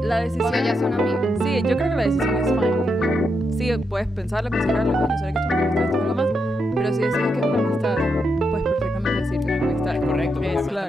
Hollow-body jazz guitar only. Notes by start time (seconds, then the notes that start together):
Already playing: C5
0.40 A4
0.99 B3 B4
1.23 G#3 G#4
1.40 A3 A4
1.65 C4 C5
1.80 E4 E5
2.05 C#4 C#5
2.22 D#4 D#5
2.47 C4 C5
2.62 B3 B4
2.88 A3 A4
4.69 E5
4.94 F#5
5.10 G5
5.36 F5
5.52 F#5
5.77 E5
5.94 D5
6.18 C5
6.35 C#5
6.60 E4
6.77 G4
7.02 B4
7.19 C#5
7.43 D5
7.58 C#5
7.84 B4
8.00 C5
8.24 E4
8.41 A4
8.66 C5
8.81 C#5
9.61 D3 F#3 C4 E4
10.02 D3 F#3 C4 E4